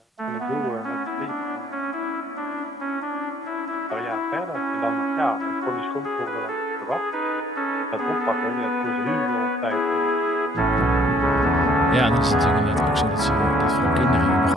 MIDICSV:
0, 0, Header, 1, 2, 480
1, 0, Start_track
1, 0, Key_signature, 3, "major"
1, 0, Tempo, 867052
1, 103, Time_signature, 3, 2, 24, 8
1, 8049, End_track
2, 0, Start_track
2, 0, Title_t, "Pipe organ"
2, 0, Program_c, 0, 19
2, 101, Note_on_c, 0, 57, 63
2, 206, Note_off_c, 0, 57, 0
2, 222, Note_on_c, 0, 59, 61
2, 373, Note_off_c, 0, 59, 0
2, 467, Note_on_c, 0, 61, 67
2, 571, Note_off_c, 0, 61, 0
2, 587, Note_on_c, 0, 64, 64
2, 691, Note_off_c, 0, 64, 0
2, 710, Note_on_c, 0, 62, 62
2, 859, Note_off_c, 0, 62, 0
2, 952, Note_on_c, 0, 61, 68
2, 1054, Note_off_c, 0, 61, 0
2, 1069, Note_on_c, 0, 64, 74
2, 1218, Note_off_c, 0, 64, 0
2, 1310, Note_on_c, 0, 62, 63
2, 1460, Note_off_c, 0, 62, 0
2, 1552, Note_on_c, 0, 61, 72
2, 1656, Note_off_c, 0, 61, 0
2, 1671, Note_on_c, 0, 62, 69
2, 1821, Note_off_c, 0, 62, 0
2, 1917, Note_on_c, 0, 64, 72
2, 2019, Note_off_c, 0, 64, 0
2, 2036, Note_on_c, 0, 64, 71
2, 2138, Note_off_c, 0, 64, 0
2, 2154, Note_on_c, 0, 66, 71
2, 2257, Note_off_c, 0, 66, 0
2, 2276, Note_on_c, 0, 64, 69
2, 2424, Note_off_c, 0, 64, 0
2, 2514, Note_on_c, 0, 61, 76
2, 2924, Note_off_c, 0, 61, 0
2, 2991, Note_on_c, 0, 64, 69
2, 3094, Note_off_c, 0, 64, 0
2, 3109, Note_on_c, 0, 66, 71
2, 3257, Note_off_c, 0, 66, 0
2, 3349, Note_on_c, 0, 68, 73
2, 3451, Note_off_c, 0, 68, 0
2, 3471, Note_on_c, 0, 71, 77
2, 3572, Note_off_c, 0, 71, 0
2, 3588, Note_on_c, 0, 69, 70
2, 3736, Note_off_c, 0, 69, 0
2, 3826, Note_on_c, 0, 68, 80
2, 3929, Note_off_c, 0, 68, 0
2, 3944, Note_on_c, 0, 63, 67
2, 3946, Note_on_c, 0, 71, 91
2, 4093, Note_off_c, 0, 63, 0
2, 4094, Note_off_c, 0, 71, 0
2, 4185, Note_on_c, 0, 61, 60
2, 4186, Note_on_c, 0, 69, 64
2, 4333, Note_off_c, 0, 61, 0
2, 4333, Note_off_c, 0, 69, 0
2, 4423, Note_on_c, 0, 68, 78
2, 4424, Note_on_c, 0, 59, 65
2, 4526, Note_off_c, 0, 68, 0
2, 4541, Note_on_c, 0, 69, 74
2, 4689, Note_off_c, 0, 69, 0
2, 4778, Note_on_c, 0, 71, 80
2, 4882, Note_off_c, 0, 71, 0
2, 4900, Note_on_c, 0, 71, 85
2, 5003, Note_off_c, 0, 71, 0
2, 5018, Note_on_c, 0, 73, 76
2, 5121, Note_off_c, 0, 73, 0
2, 5139, Note_on_c, 0, 71, 85
2, 5245, Note_off_c, 0, 59, 0
2, 5287, Note_off_c, 0, 71, 0
2, 5374, Note_on_c, 0, 64, 72
2, 5375, Note_on_c, 0, 68, 80
2, 5786, Note_off_c, 0, 64, 0
2, 5787, Note_off_c, 0, 68, 0
2, 5851, Note_on_c, 0, 45, 76
2, 5851, Note_on_c, 0, 61, 73
2, 5852, Note_on_c, 0, 33, 87
2, 5852, Note_on_c, 0, 69, 70
2, 5956, Note_off_c, 0, 33, 0
2, 5956, Note_off_c, 0, 45, 0
2, 5972, Note_on_c, 0, 35, 80
2, 5972, Note_on_c, 0, 47, 81
2, 6122, Note_off_c, 0, 35, 0
2, 6122, Note_off_c, 0, 47, 0
2, 6211, Note_on_c, 0, 37, 80
2, 6214, Note_on_c, 0, 49, 81
2, 6317, Note_off_c, 0, 37, 0
2, 6318, Note_off_c, 0, 49, 0
2, 6331, Note_on_c, 0, 52, 88
2, 6332, Note_on_c, 0, 40, 90
2, 6437, Note_off_c, 0, 40, 0
2, 6437, Note_off_c, 0, 52, 0
2, 6450, Note_on_c, 0, 38, 85
2, 6450, Note_on_c, 0, 50, 88
2, 6602, Note_off_c, 0, 38, 0
2, 6602, Note_off_c, 0, 50, 0
2, 6681, Note_off_c, 0, 61, 0
2, 6681, Note_off_c, 0, 69, 0
2, 6693, Note_on_c, 0, 37, 80
2, 6694, Note_on_c, 0, 49, 91
2, 6799, Note_off_c, 0, 37, 0
2, 6799, Note_off_c, 0, 49, 0
2, 6811, Note_on_c, 0, 40, 91
2, 6811, Note_on_c, 0, 52, 85
2, 6812, Note_on_c, 0, 59, 74
2, 6812, Note_on_c, 0, 68, 74
2, 6962, Note_off_c, 0, 40, 0
2, 6963, Note_off_c, 0, 52, 0
2, 6963, Note_off_c, 0, 59, 0
2, 6963, Note_off_c, 0, 68, 0
2, 7054, Note_on_c, 0, 66, 68
2, 7055, Note_on_c, 0, 38, 73
2, 7055, Note_on_c, 0, 50, 77
2, 7055, Note_on_c, 0, 59, 61
2, 7205, Note_off_c, 0, 50, 0
2, 7205, Note_off_c, 0, 59, 0
2, 7205, Note_off_c, 0, 66, 0
2, 7206, Note_off_c, 0, 38, 0
2, 7296, Note_on_c, 0, 64, 65
2, 7297, Note_on_c, 0, 37, 75
2, 7297, Note_on_c, 0, 61, 71
2, 7298, Note_on_c, 0, 49, 82
2, 7401, Note_off_c, 0, 37, 0
2, 7402, Note_off_c, 0, 49, 0
2, 7415, Note_on_c, 0, 38, 80
2, 7416, Note_on_c, 0, 50, 75
2, 7566, Note_off_c, 0, 38, 0
2, 7566, Note_off_c, 0, 50, 0
2, 7655, Note_on_c, 0, 40, 74
2, 7655, Note_on_c, 0, 52, 82
2, 7760, Note_off_c, 0, 40, 0
2, 7761, Note_off_c, 0, 52, 0
2, 7779, Note_on_c, 0, 40, 95
2, 7780, Note_on_c, 0, 52, 81
2, 7883, Note_off_c, 0, 40, 0
2, 7884, Note_off_c, 0, 52, 0
2, 7898, Note_on_c, 0, 54, 77
2, 7899, Note_on_c, 0, 42, 84
2, 8002, Note_off_c, 0, 54, 0
2, 8003, Note_off_c, 0, 42, 0
2, 8019, Note_on_c, 0, 40, 76
2, 8019, Note_on_c, 0, 52, 84
2, 8049, Note_off_c, 0, 40, 0
2, 8049, Note_off_c, 0, 52, 0
2, 8049, Note_off_c, 0, 61, 0
2, 8049, Note_off_c, 0, 64, 0
2, 8049, End_track
0, 0, End_of_file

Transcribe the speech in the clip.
gaan het zo laten slepen. En dan een paar jaar verder. En dan, ja, het is groter geworden dan verwacht. Dat oppakken, dat kost heel veel tijd, energie en ja, en dan is het natuurlijk inderdaad ook zo dat, ze, dat vooral kinderen nog